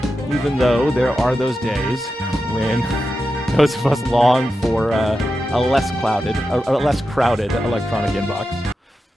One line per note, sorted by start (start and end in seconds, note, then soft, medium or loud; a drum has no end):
0.00 0.23 G#1 loud
0.00 0.03 G#3 medium
0.00 0.60 G#3 medium
0.00 0.03 C4 medium
0.00 0.61 C4 medium
0.00 0.04 D#4 medium
0.00 0.60 D#4 soft
0.00 0.62 G#4 medium
0.00 kick loud
0.00 snare loud
0.00 tambourine loud
0.00 muted conga soft
0.00 high conga medium
0.05 0.60 G4 medium
0.18 0.25 C4 medium
0.18 0.25 C5 medium
0.18 muted clean electric guitar stroke medium
0.18 closed hi-hat soft
0.18 low conga medium
0.24 0.31 D4 medium
0.24 0.31 D5 medium
0.30 0.52 B1 loud
0.30 0.44 D#3 medium
0.30 0.44 G#3 medium
0.30 0.45 C4 medium
0.30 0.39 D#4 medium
0.30 0.44 G4 loud
0.30 0.39 D#5 medium
0.30 open hi-hat medium
0.30 tambourine medium
0.30 muted conga soft
0.30 high conga medium
0.39 0.47 F4 medium
0.39 0.47 F5 loud
0.46 0.53 G4 medium
0.46 0.53 G5 medium
0.46 muted clean electric guitar stroke soft
0.46 closed hi-hat medium
0.52 0.60 G#4 medium
0.52 0.60 G#5 loud
0.59 0.81 C2 medium
0.59 0.86 D#3 loud
0.59 2.86 A#3 medium
0.59 0.87 A#3 loud
0.59 2.86 D4 medium
0.59 0.87 D4 loud
0.59 2.87 D#4 medium
0.59 0.87 G4 loud
0.59 2.87 G4 medium
0.59 4.82 A#4 loud
0.59 4.82 A#5 loud
0.59 kick loud
0.59 closed hi-hat medium
0.59 tambourine soft
0.59 muted conga soft
0.75 closed hi-hat soft
0.75 high conga medium
0.88 1.10 C2 loud
0.88 muted clean electric guitar stroke soft
0.88 closed hi-hat medium
0.88 tambourine soft
1.04 1.14 D#3 medium
1.04 1.14 A#3 medium
1.04 1.14 D4 medium
1.04 1.13 G4 medium
1.04 closed hi-hat soft
1.18 1.39 C3 loud
1.18 kick loud
1.18 snare loud
1.18 tambourine medium
1.33 muted clean electric guitar stroke soft
1.33 closed hi-hat soft
1.33 high conga medium
1.33 low conga medium
1.47 closed hi-hat medium
1.47 tambourine medium
1.61 1.72 A#2 loud
1.61 muted clean electric guitar stroke soft
1.61 closed hi-hat soft
1.61 low conga medium
1.75 1.96 C3 loud
1.75 1.89 D#3 medium
1.75 1.89 A#3 loud
1.75 1.89 D4 loud
1.75 1.89 G4 loud
1.75 kick loud
1.75 closed hi-hat medium
1.75 tambourine medium
1.75 muted conga soft
1.91 muted clean electric guitar stroke medium
1.91 closed hi-hat medium
2.04 muted clean electric guitar stroke soft
2.04 closed hi-hat medium
2.04 tambourine medium
2.20 2.33 G2 medium
2.20 2.30 D#3 medium
2.20 2.30 A#3 medium
2.20 2.30 D4 medium
2.20 2.29 A#4 medium
2.20 closed hi-hat soft
2.33 2.63 D#2 loud
2.33 kick loud
2.33 snare loud
2.33 tambourine loud
2.33 high conga medium
2.48 muted clean electric guitar stroke medium
2.48 closed hi-hat medium
2.48 low conga medium
2.61 2.91 B1 medium
2.61 2.75 D#3 medium
2.61 2.76 A#3 medium
2.61 2.76 D4 medium
2.61 2.76 G4 medium
2.61 open hi-hat medium
2.61 tambourine medium
2.61 muted conga soft
2.61 high conga medium
2.77 muted clean electric guitar stroke soft
2.77 closed hi-hat medium
2.89 3.11 C2 loud
2.89 3.18 D#3 medium
2.89 4.87 A#3 medium
2.89 3.18 A#3 medium
2.89 4.87 D4 medium
2.89 3.18 D4 loud
2.89 4.88 D#4 medium
2.89 4.88 G4 loud
2.89 kick loud
2.89 closed hi-hat medium
2.93 3.18 G4 medium
3.06 closed hi-hat soft
3.06 high conga medium
3.19 3.39 C2 loud
3.19 muted clean electric guitar stroke soft
3.19 closed hi-hat medium
3.19 tambourine soft
3.35 3.45 D#3 medium
3.35 3.44 A#3 medium
3.35 3.44 D4 medium
3.35 3.44 G4 medium
3.35 closed hi-hat soft
3.48 3.69 C3 loud
3.48 muted clean electric guitar stroke soft
3.48 kick loud
3.48 snare loud
3.48 tambourine loud
3.63 muted clean electric guitar stroke soft
3.63 closed hi-hat soft
3.63 high conga medium
3.63 low conga medium
3.76 closed hi-hat medium
3.76 tambourine medium
3.76 muted conga soft
3.91 4.01 A#2 loud
3.91 muted clean electric guitar stroke soft
3.91 closed hi-hat medium
3.91 low conga medium
4.05 4.26 C3 loud
4.05 muted clean electric guitar stroke soft
4.05 kick loud
4.05 closed hi-hat medium
4.05 tambourine soft
4.05 muted conga soft
4.21 4.31 D#3 medium
4.21 4.30 A#3 medium
4.21 4.30 D4 medium
4.21 4.30 G4 medium
4.21 closed hi-hat soft
4.34 4.47 D#3 medium
4.34 4.48 A#3 loud
4.34 4.48 D4 medium
4.34 4.48 G4 loud
4.34 closed hi-hat medium
4.34 tambourine medium
4.34 muted conga soft
4.49 4.59 G2 loud
4.49 muted clean electric guitar stroke medium
4.49 snare soft
4.49 closed hi-hat soft
4.62 4.83 D#2 loud
4.62 kick loud
4.62 snare loud
4.62 tambourine loud
4.62 muted conga soft
4.62 high conga medium
4.77 muted clean electric guitar stroke medium
4.77 closed hi-hat soft
4.77 low conga medium
4.90 5.12 E1 loud
4.90 5.04 D#3 medium
4.90 5.05 A#3 medium
4.90 5.20 A#3 medium
4.90 5.00 C4 medium
4.90 5.04 D4 loud
4.90 5.21 D4 medium
4.90 5.20 D#4 medium
4.90 5.04 G4 loud
4.90 5.21 G4 medium
4.90 5.00 C5 medium
4.90 open hi-hat medium
4.90 tambourine medium
4.90 high conga medium
5.00 5.07 D4 medium
5.00 5.07 D5 medium
5.05 5.14 D#4 medium
5.05 5.14 D#5 medium
5.05 muted clean electric guitar stroke medium
5.05 closed hi-hat medium
5.14 5.46 D#3 loud
5.14 5.21 F4 medium
5.14 5.21 F5 loud
5.19 5.40 F1 loud
5.19 5.46 G#3 medium
5.19 7.46 G#3 medium
5.19 5.47 C4 loud
5.19 7.46 C4 medium
5.19 7.47 D#4 medium
5.19 5.47 G4 loud
5.19 7.17 G4 loud
5.19 7.47 G4 loud
5.19 7.18 G5 loud
5.19 kick loud
5.19 closed hi-hat medium
5.19 muted conga soft
5.35 closed hi-hat soft
5.35 high conga medium
5.48 5.69 F1 loud
5.48 muted clean electric guitar stroke soft
5.48 closed hi-hat medium
5.48 tambourine soft
5.48 muted conga soft
5.63 5.73 D#3 medium
5.63 5.73 G#3 medium
5.63 5.73 C4 medium
5.63 5.73 G4 medium
5.63 closed hi-hat soft
5.75 5.98 F2 loud
5.75 muted clean electric guitar stroke soft
5.75 kick loud
5.75 snare loud
5.75 tambourine medium
5.91 muted clean electric guitar stroke soft
5.91 closed hi-hat soft
5.91 high conga medium
5.91 low conga medium
6.06 closed hi-hat medium
6.06 tambourine medium
6.20 6.31 D#2 loud
6.20 muted clean electric guitar stroke medium
6.20 closed hi-hat soft
6.20 low conga medium
6.33 6.55 F2 loud
6.33 6.48 D#3 medium
6.33 6.48 G#3 medium
6.33 6.48 C4 loud
6.33 6.47 G4 loud
6.33 kick loud
6.33 closed hi-hat loud
6.33 tambourine medium
6.33 muted conga soft
6.48 muted clean electric guitar stroke medium
6.48 closed hi-hat soft
6.63 muted clean electric guitar stroke soft
6.63 closed hi-hat medium
6.63 tambourine medium
6.63 muted conga soft
6.78 6.89 C2 medium
6.78 6.89 D#3 medium
6.78 6.88 G#3 medium
6.78 6.88 C4 medium
6.78 6.88 G#4 medium
6.78 snare soft
6.78 closed hi-hat soft
6.91 7.13 G#1 loud
6.91 kick loud
6.91 snare loud
6.91 tambourine loud
6.91 high conga medium
7.07 muted clean electric guitar stroke soft
7.07 closed hi-hat soft
7.07 low conga medium
7.20 7.42 F#1 medium
7.20 7.34 D#3 medium
7.20 7.34 G#3 medium
7.20 7.34 C4 medium
7.20 7.34 G4 loud
7.20 open hi-hat medium
7.20 tambourine medium
7.20 muted conga soft
7.20 high conga medium
7.35 muted clean electric guitar stroke soft
7.35 closed hi-hat medium
7.48 7.71 G1 loud
7.48 7.76 F3 loud
7.48 8.72 G#3 medium
7.48 7.76 B3 loud
7.48 8.72 B3 medium
7.48 7.76 D4 loud
7.48 8.72 D4 medium
7.48 8.72 F4 loud
7.48 8.72 F4 medium
7.48 7.76 G#4 loud
7.48 8.72 F5 loud
7.48 kick loud
7.48 closed hi-hat medium
7.48 tambourine soft
7.48 muted conga soft
7.65 closed hi-hat soft
7.65 high conga medium
7.78 8.00 G1 loud
7.78 muted clean electric guitar stroke soft
7.78 closed hi-hat medium
7.78 tambourine soft
7.78 muted conga soft
7.94 8.04 F3 medium
7.94 8.04 B3 medium
7.94 8.04 D4 medium
7.94 8.03 G#4 medium
7.94 closed hi-hat soft
8.07 8.28 G2 loud
8.07 kick loud
8.07 snare loud
8.07 tambourine medium
8.22 muted clean electric guitar stroke soft
8.22 closed hi-hat soft
8.22 high conga medium
8.22 low conga medium
8.36 closed hi-hat medium
8.36 tambourine medium
8.51 8.61 F2 loud
8.51 muted clean electric guitar stroke soft
8.51 closed hi-hat soft
8.51 low conga medium
8.64 8.72 G2 loud
8.64 8.72 F3 loud
8.64 8.72 B3 loud
8.64 8.72 D4 loud
8.64 8.72 G#4 loud
8.64 kick loud
8.64 closed hi-hat medium
8.64 tambourine medium
8.64 muted conga soft